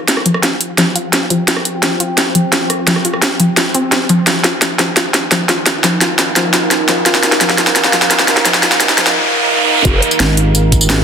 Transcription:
Already playing: ambient pad F4 C5 G5
0.08 snare, closed hi-hat
0.17 cross-stick
0.26 synth arpeggio sound F3, closed hi-hat
0.34 cross-stick
0.43 synth arpeggio sound F4, snare, closed hi-hat
0.61 closed hi-hat
0.78 synth arpeggio sound F3, snare, closed hi-hat
0.96 synth arpeggio sound F4, closed hi-hat
1.13 snare, closed hi-hat
1.30 synth arpeggio sound F3, closed hi-hat
1.48 synth arpeggio sound F4, snare, closed hi-hat
1.57 cross-stick
1.65 closed hi-hat
1.83 synth arpeggio sound F3, snare, closed hi-hat
2.00 synth arpeggio sound F4, closed hi-hat
2.18 snare, closed hi-hat
2.35 synth arpeggio sound F3, closed hi-hat
2.52 synth arpeggio sound F4, snare, closed hi-hat
2.70 cross-stick, closed hi-hat
2.87 synth arpeggio sound F3, snare, closed hi-hat
2.96 cross-stick
3.05 synth arpeggio sound F4, closed hi-hat
3.14 cross-stick
3.22 snare, closed hi-hat
3.40 synth arpeggio sound F3, closed hi-hat
3.57 synth arpeggio sound F4, snare, closed hi-hat
3.75 synth arpeggio sound C4, closed hi-hat
3.92 synth arpeggio sound C4, snare, closed hi-hat
4.09 synth arpeggio sound F3, closed hi-hat
4.27 synth arpeggio sound F3, ambient pad D#4 A#4 F5, snare, closed hi-hat, riser
4.44 synth arpeggio sound F4, snare, closed hi-hat
4.62 snare, closed hi-hat
4.79 synth arpeggio sound F3, snare, closed hi-hat
4.97 synth arpeggio sound F4, snare, closed hi-hat
5.14 snare, closed hi-hat
5.31 synth arpeggio sound F3, snare, closed hi-hat
5.49 synth arpeggio sound F4, snare, closed hi-hat
5.66 snare, closed hi-hat
5.84 synth arpeggio sound F3, snare, closed hi-hat
6.01 synth arpeggio sound F4, snare, closed hi-hat
6.19 snare, closed hi-hat
6.36 synth arpeggio sound F3, snare, closed hi-hat
6.53 synth arpeggio sound F4, snare, closed hi-hat
6.71 snare, closed hi-hat
6.88 synth arpeggio sound F3, snare, closed hi-hat
7.06 synth arpeggio sound F4, snare, closed hi-hat
7.15 snare
7.23 snare, closed hi-hat
7.32 snare
7.41 synth arpeggio sound F3, snare, closed hi-hat
7.49 snare
7.58 synth arpeggio sound F4, snare, closed hi-hat
7.67 snare
7.76 snare, closed hi-hat
7.84 snare
7.93 synth arpeggio sound F3, snare, closed hi-hat
8.02 snare
8.11 synth arpeggio sound F4, snare, closed hi-hat
8.19 snare
8.28 snare, closed hi-hat
8.37 snare
8.45 synth arpeggio sound F3, snare, closed hi-hat
8.54 snare
8.63 synth arpeggio sound F4, snare, closed hi-hat
8.72 snare
8.80 snare, closed hi-hat
8.89 snare
8.98 synth arpeggio sound F3, snare, closed hi-hat
9.06 snare
9.85 wobble bass F1, ambient pad F4 G4 G#4, kick, closed hi-hat, tambourine
10.02 closed hi-hat
10.11 tambourine
10.20 fm bass G#1, snare, closed hi-hat
10.37 closed hi-hat
10.55 closed hi-hat, tambourine
10.72 kick, closed hi-hat, tambourine
10.81 tambourine
10.90 snare, closed hi-hat, tambourine

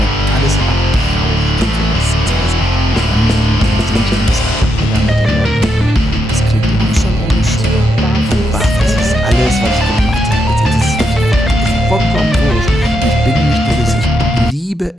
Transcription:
Already playing: picked electric bass G1, distorted electric guitar G2 D3 G3
0.27 china
0.59 picked electric bass F1, distorted electric guitar F2 C3 F3
0.94 picked electric bass D1, distorted electric guitar D2 A2 D3, kick, china
1.60 picked electric bass A1, distorted electric guitar A2 E3 A3, snare, china
1.93 picked electric bass D1, distorted electric guitar D2 A2 D3
2.26 picked electric bass E1, distorted electric guitar E2 B2 E3, china
2.59 picked electric bass F1, distorted electric guitar F2 C3 F3
2.93 picked electric bass D1, distorted electric guitar D2 A2 D3, snare
3.29 snare
3.61 picked electric bass F1, distorted electric guitar F2 C3 F3, kick, snare
3.79 snare
3.93 picked electric bass G1, distorted electric guitar G2 D3 G3, snare
4.12 snare
4.28 picked electric bass D1, distorted electric guitar D2 A2 D3, kick, crash
4.61 picked electric bass D1, distorted electric guitar D2 A2, kick
4.78 distorted electric guitar D2 A2
4.95 picked electric bass D1, distorted electric guitar D2 A2, crash
5.09 lead electric guitar D#5
5.26 picked electric bass D2, distorted electric guitar D2 A2, lead electric guitar D5
5.45 distorted electric guitar D2 A2, lead electric guitar A#4
5.61 picked electric bass D1, distorted electric guitar D2 A2, lead electric guitar A4, snare, crash
5.81 lead electric guitar D4
5.96 picked electric bass D1, distorted electric guitar D2 A2, kick
6.12 distorted electric guitar D2 A2
6.29 picked electric bass D1, distorted electric guitar D2 A2, crash
6.63 picked electric bass A1, distorted electric guitar D2 A2
6.80 distorted electric guitar D2 A2
6.96 picked electric bass D1, distorted electric guitar D2 A2, kick, crash
7.30 picked electric bass D1, distorted electric guitar D2 A2, kick
7.47 distorted electric guitar D2 A2
7.64 picked electric bass D1, distorted electric guitar D2 A2, crash
7.98 picked electric bass D2, distorted electric guitar D2 A2
8.15 distorted electric guitar D2 A2
8.30 picked electric bass D1, distorted electric guitar D2 A2, snare, crash
8.61 picked electric bass D1, distorted electric guitar D2 A2, lead electric guitar D#5, kick
8.80 distorted electric guitar D2 A2, lead electric guitar C#5, kick
8.97 picked electric bass D1, distorted electric guitar D2 A2, lead electric guitar D5, crash
9.16 lead electric guitar D#5
9.31 picked electric bass C2, distorted electric guitar C3 G3 C4, lead electric guitar F5, kick, crash
9.47 distorted electric guitar C3 G3, lead electric guitar F#5
9.65 picked electric bass D1, distorted electric guitar D2 A2 D3, lead electric guitar F5, crash
9.81 lead electric guitar A5
9.98 picked electric bass D1, distorted electric guitar D2 A2, lead electric guitar G5, kick
10.13 distorted electric guitar D2 A2, lead electric guitar G#5
10.32 picked electric bass D1, distorted electric guitar D2 A2, lead electric guitar A5, crash
10.47 lead electric guitar A#5
10.65 picked electric bass D2, distorted electric guitar D2 A2, lead electric guitar A5
10.82 distorted electric guitar D2 A2, lead electric guitar G5
10.99 picked electric bass D1, distorted electric guitar D2 A2, lead electric guitar F5, snare, crash
11.16 lead electric guitar A4
11.32 picked electric bass D1, distorted electric guitar D2 A2, lead electric guitar D5, kick
11.47 distorted electric guitar D2 A2, lead electric guitar F5, kick
11.66 picked electric bass D1, distorted electric guitar D2 A2, lead electric guitar F5, crash
11.99 picked electric bass A1, distorted electric guitar D2 A2
12.16 distorted electric guitar D2 A2, lead electric guitar D#5
12.33 picked electric bass D1, distorted electric guitar D2 A2, lead electric guitar D5, kick, crash
12.49 lead electric guitar F4
12.68 picked electric bass D1, distorted electric guitar D2 A2, lead electric guitar A4, kick
12.82 distorted electric guitar D2 A2, lead electric guitar F5
13.01 picked electric bass D1, distorted electric guitar D2 A2, crash
13.35 picked electric bass D2, distorted electric guitar D2 A2
13.52 distorted electric guitar D2 A2
13.69 picked electric bass D1, distorted electric guitar D2 A2, snare
13.87 snare
14.03 picked electric bass D1, distorted electric guitar D2 A2
14.20 distorted electric guitar D2 A2, high tom
14.36 picked electric bass D1, distorted electric guitar D2 A2, mid tom

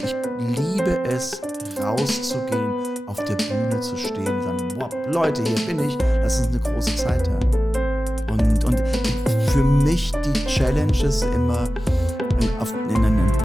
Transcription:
0.03 grand piano C4 C5
0.24 grand piano B3 B4, closed hi-hat
0.57 grand piano A3 A4, closed hi-hat
0.78 grand piano C4 C5, closed hi-hat
1.11 closed hi-hat
1.22 closed hi-hat
1.33 cross-stick
1.43 grand piano D4 D5, closed hi-hat
1.49 closed hi-hat
1.54 closed hi-hat
1.60 closed hi-hat
1.65 closed hi-hat
1.71 closed hi-hat
1.76 grand piano C4 C5, closed hi-hat
1.82 closed hi-hat
1.98 grand piano B3 B4, snare, closed hi-hat
2.09 snare
2.30 grand piano C4 C5, closed hi-hat
2.52 grand piano B3 B4, closed hi-hat
2.85 closed hi-hat
2.96 closed hi-hat
3.17 grand piano D4 D5, closed hi-hat
3.39 snare
3.50 grand piano C4 C5
3.71 grand piano B3 B4, closed hi-hat
4.04 grand piano A3 A4, closed hi-hat
4.26 grand piano B3 B4, closed hi-hat
4.59 closed hi-hat
4.70 closed hi-hat
4.81 cross-stick
4.91 grand piano C4 C5, closed hi-hat
5.13 closed hi-hat
5.24 grand piano B3 B4, cross-stick
5.45 grand piano A3 A4, snare, closed hi-hat
5.57 snare
5.78 grand piano B3 B4, open hi-hat
6.00 808-style bass A1, grand piano C4 C5, kick, closed hi-hat
6.33 closed hi-hat
6.44 closed hi-hat
6.65 grand piano D4 D5, closed hi-hat
6.87 snare
6.99 grand piano C4 C5
7.09 808-style bass E2, kick
7.19 grand piano B3 B4, closed hi-hat
7.31 808-style bass G#1
7.42 808-style bass A1, kick
7.53 grand piano A3 A4, closed hi-hat
7.74 grand piano C4 C5, closed hi-hat
7.85 808-style bass G#1
8.07 closed hi-hat
8.12 808-style bass A1
8.18 closed hi-hat
8.28 cross-stick
8.39 808-style bass A1, grand piano D4 D5, kick, closed hi-hat
8.45 closed hi-hat
8.50 closed hi-hat
8.56 closed hi-hat
8.61 closed hi-hat
8.66 closed hi-hat
8.72 grand piano C4 C5, closed hi-hat
8.77 closed hi-hat
8.93 808-style bass G#1, grand piano B3 B4, snare, closed hi-hat
9.04 snare
9.26 808-style bass A2, grand piano C4 C5, closed hi-hat
9.48 808-style bass E1, grand piano B3 B4, kick, closed hi-hat, swell
9.80 closed hi-hat
9.92 closed hi-hat
10.13 grand piano D4 D5, closed hi-hat
10.35 snare
10.46 grand piano C4 C5
10.57 808-style bass E1, kick
10.67 grand piano B3 B4, closed hi-hat
10.78 808-style bass G#2
10.89 808-style bass E1, kick
11.00 grand piano A3 A4, closed hi-hat
11.22 grand piano B3 B4, closed hi-hat
11.33 808-style bass E2
11.54 closed hi-hat
11.60 808-style bass E1
11.66 closed hi-hat
11.76 cross-stick
11.87 808-style bass E2, grand piano C4 C5, kick, closed hi-hat
12.09 closed hi-hat
12.19 grand piano B3 B4, cross-stick
12.31 808-style bass E1, kick
12.41 grand piano A3 A4, snare, closed hi-hat
12.74 grand piano B3 B4
12.95 808-style bass A1, synth pluck A2, analog synth pad C3 A3 E4, grand piano C5 C6, kick, closed hi-hat, impact
13.28 closed hi-hat
13.34 closed hi-hat
13.39 synth pluck A3, closed hi-hat

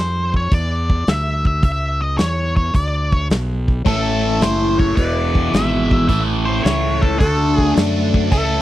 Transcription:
Already playing: fingered electric bass F2
0.00 lead electric guitar C5
0.34 lead electric guitar C#5, kick
0.52 fingered electric bass E2, lead electric guitar D5, kick, open hi-hat
0.90 kick
1.07 fingered electric bass D2, lead electric guitar E5, snare, open hi-hat
1.45 lead electric guitar E5, kick
1.63 fingered electric bass C#2, lead electric guitar E5, kick, open hi-hat
2.01 lead electric guitar D#5
2.18 fingered electric bass E2, lead electric guitar C#5, snare, open hi-hat
2.56 lead electric guitar C#5, kick
2.74 fingered electric bass D2, lead electric guitar D5, kick, open hi-hat
3.12 lead electric guitar C#5, kick
3.30 fingered electric bass B1, snare, open hi-hat
3.68 kick
3.85 fingered electric bass A1, overdriven electric guitar A2 E3 A3, tonewheel organ A3 C#4 E4 A4, lead electric guitar A4, kick, open hi-hat
4.41 fingered electric bass F#1, lead electric guitar C5, snare, open hi-hat
4.79 lead electric guitar C#5, kick
4.97 fingered electric bass E1, overdriven electric guitar E2 B2 E3, tonewheel organ G#3 B3 E4 G#4, lead electric guitar D5, kick, open hi-hat
5.35 kick
5.53 fingered electric bass G#1, lead electric guitar E5, snare, open hi-hat
5.91 kick
6.08 fingered electric bass A1, overdriven electric guitar A2 E3 A3, tonewheel organ A3 C#4 E4 A4, lead electric guitar E5, kick, open hi-hat
6.45 lead electric guitar C5
6.64 fingered electric bass C#2, lead electric guitar C#5, snare, open hi-hat
7.01 lead electric guitar A4, kick
7.19 fingered electric bass D2, overdriven electric guitar D3 A3 D4, tonewheel organ A3 D4 F#4 A4, lead electric guitar A4, kick, open hi-hat
7.57 lead electric guitar G#4, kick
7.77 fingered electric bass F#2, snare, open hi-hat
8.14 kick
8.30 fingered electric bass C#2, overdriven electric guitar A2 E3, tonewheel organ A3 C#4 E4 A4, lead electric guitar A4, kick, open hi-hat
8.34 overdriven electric guitar A3

